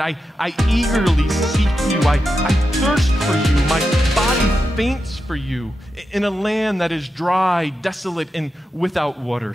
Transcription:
0.59 detuned saw bass D#1, string section D#3 G3 A#3 G4, clean electric guitar G3 A#3 D#4 G4, supersaw synth G3 A#3 D#4 A#4 D#5, synth pluck D#6, kick, clap, closed hi-hat, riser
0.71 closed hi-hat
0.83 detuned saw bass D#1, supersaw synth G3 A#3 D#4 A#4 G5, synth pluck G6, open hi-hat
0.94 clean electric guitar G3 A#3 D#4 G4, closed hi-hat
1.07 detuned saw bass D#1, kick, clap, closed hi-hat
1.19 supersaw synth G3 A#3 D#4 A#4 D#5, synth pluck D#6
1.30 detuned saw bass D#2, clean electric guitar G3 A#3 D#4 G4, open hi-hat
1.42 alto saxophone A#4, closed hi-hat
1.54 detuned saw bass D#1, string section C3 D#4, supersaw synth G3 C4 D#4 C5 D#5, synth pluck D#6, kick, clap, closed hi-hat
1.65 clean electric guitar G3 C4 D#4 G4
1.78 detuned saw bass D#1, alto saxophone C5, open hi-hat
1.90 supersaw synth G3 C4 D#4 C5 D5, alto saxophone C5, synth pluck D6, closed hi-hat
2.01 detuned saw bass D#2, clean electric guitar G3 C4 D#4 G4, kick, clap, closed hi-hat
2.14 closed hi-hat
2.26 detuned saw bass D#1, alto saxophone F5, open hi-hat
2.38 supersaw synth G3 C4 D#4 C5 D#5, alto saxophone F5, synth pluck D#6, closed hi-hat
2.49 detuned saw bass G#1, clean electric guitar G#2 G#3 C4 D#4 G#4, supersaw synth G#3 C4 D#4 C5 D#5, string section G#3, synth pluck D#6, kick, clap, closed hi-hat
2.61 closed hi-hat
2.73 detuned saw bass G#1, supersaw synth G#3 C4 D#4 C5 G#5, synth pluck G#6, clap, open hi-hat
2.85 clean electric guitar G#2 G#3 C4 D#4 G#4, closed hi-hat
2.97 detuned saw bass G#1, kick, clap, closed hi-hat
3.09 supersaw synth G#3 C4 D#4 C5 D#5, synth pluck D#6
3.20 detuned saw bass G#2, clean electric guitar G#3 C4 D#4 G#4, alto saxophone F5, clap, open hi-hat
3.33 alto saxophone F5, closed hi-hat
3.45 detuned saw bass F1, string section F3 F4, supersaw synth G#3 C4 F4 C5 F5, synth pluck F6, kick, clap, closed hi-hat
3.56 clean electric guitar G#3 C4 F4 G#4, clap
3.69 detuned saw bass F1, clap, open hi-hat
3.80 supersaw synth G#3 C4 F4 C5 D#5, alto saxophone C5, synth pluck D#6, clap, closed hi-hat
3.92 detuned saw bass F2, clean electric guitar G#3 C4 F4 G#4, alto saxophone C5, kick, clap, closed hi-hat
3.98 clap
4.04 clap, closed hi-hat
4.10 clap
4.16 detuned saw bass F1, alto saxophone A#4, clap, open hi-hat
4.22 clap
4.28 supersaw synth G#3 C4 F4 C5 F5, synth pluck F6, clap, closed hi-hat
4.34 clap
4.38 detuned saw bass D#1, string section D#3 G3 A#3 G4, clean electric guitar G3 A#3 D#4 G4, supersaw synth G3 A#3 D#4 A#4 D#5, synth pluck D#6, snare, clap, impact

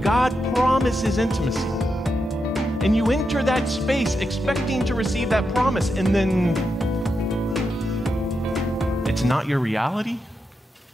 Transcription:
Already playing: clean electric guitar B3
0.05 fingered electric bass F1, clean electric guitar E3 C4, tine electric piano A3 E4 F4 C5, kick, closed hi-hat
0.30 fingered electric bass F1, clean electric guitar E3, closed hi-hat
0.44 tine electric piano A3 E4 F4 C5
0.55 fingered electric bass F1, clean electric guitar C4, snare, closed hi-hat
0.80 fingered electric bass F1, tine electric piano A3 E4 F4 C5, clean electric guitar A3, kick, closed hi-hat
1.05 fingered electric bass F1, clean electric guitar C4, kick, closed hi-hat
1.19 tine electric piano A3 E4 F4 B4
1.30 fingered electric bass F1, clean electric guitar E3, tine electric piano A3 E4 A4 B4 B5, kick, closed hi-hat
1.55 fingered electric bass F1, clean electric guitar A3, tine electric piano G5 A5 C6, snare, closed hi-hat
1.70 tine electric piano F5
1.81 fingered electric bass F1, clean electric guitar E3, tine electric piano C5 F5, kick, closed hi-hat
2.05 fingered electric bass D2, clean electric guitar E3 D4, tine electric piano A3 D4 E4 D5, kick, closed hi-hat
2.30 fingered electric bass D2, clean electric guitar E3, closed hi-hat
2.44 tine electric piano A3 D4 E4 D5
2.55 fingered electric bass D2, clean electric guitar D4, snare, closed hi-hat
2.80 fingered electric bass D2, tine electric piano A3 D4 E4 D5, clean electric guitar A3, kick, closed hi-hat
3.05 fingered electric bass D2, clean electric guitar D4, kick, closed hi-hat
3.19 tine electric piano A3 D4 E4 D5
3.30 fingered electric bass D2, clean electric guitar E3, tine electric piano A3 D4 E4 D5, closed hi-hat
3.56 fingered electric bass D2, clean electric guitar A3, snare, closed hi-hat
3.80 fingered electric bass D2, clean electric guitar E3, closed hi-hat
4.05 fingered electric bass G1, clean electric guitar F#3 D4, tine electric piano G3 D4 F#4 B4, kick, closed hi-hat
4.30 fingered electric bass G1, clean electric guitar F#3, closed hi-hat
4.44 tine electric piano G3 D4 F#4 C#5
4.55 fingered electric bass G1, clean electric guitar D4, snare, closed hi-hat
4.80 fingered electric bass G1, tine electric piano G3 D4 F#4 A4, clean electric guitar B3, kick, closed hi-hat
5.05 fingered electric bass G1, clean electric guitar D4, kick, closed hi-hat
5.19 tine electric piano G3 D4 F#4 B4
5.30 fingered electric bass G1, tine electric piano F#3 D4 F#4 A4, clean electric guitar F#3, kick, closed hi-hat
5.55 fingered electric bass G1, clean electric guitar B3, snare, closed hi-hat
5.80 fingered electric bass G1, clean electric guitar F#3, kick, closed hi-hat
6.05 fingered electric bass A1, clean electric guitar E3 C#4, tine electric piano A3 C#4 E4 B4, kick, closed hi-hat
6.30 fingered electric bass A1, clean electric guitar E3, closed hi-hat
6.44 tine electric piano A3 C#4 E4 B4
6.55 fingered electric bass A1, clean electric guitar C#4, snare, closed hi-hat
6.80 fingered electric bass A1, tine electric piano A3 C#4 E4 B4, clean electric guitar B3, kick, closed hi-hat
7.05 fingered electric bass A1, clean electric guitar C#4, kick, closed hi-hat
7.19 tine electric piano A3 C#4 E4 F#4
7.30 fingered electric bass A1, clean electric guitar E3, tine electric piano A3 C#4 E4 B4, closed hi-hat
7.56 fingered electric bass A1, clean electric guitar A3, snare, closed hi-hat
7.70 clean electric guitar B3
7.81 fingered electric bass A1, clean electric guitar E3, closed hi-hat
8.05 fingered electric bass F1, clean electric guitar E3 C4, tine electric piano A3 E4 F4 C5, kick, closed hi-hat
8.30 fingered electric bass F1, clean electric guitar E3, closed hi-hat
8.44 tine electric piano A3 E4 F4 C5
8.55 fingered electric bass F1, clean electric guitar C4, snare, closed hi-hat
8.80 fingered electric bass F1, tine electric piano A3 E4 F4 C5, clean electric guitar A3, kick, closed hi-hat
9.05 fingered electric bass A1, clean electric guitar E3, tine electric piano A3 C#4 E4 C#5, kick, closed hi-hat
9.19 tine electric piano A3 C#4 E4 C#5

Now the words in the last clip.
God promises intimacy. And you enter that space expecting to receive that promise, and then it's not your reality?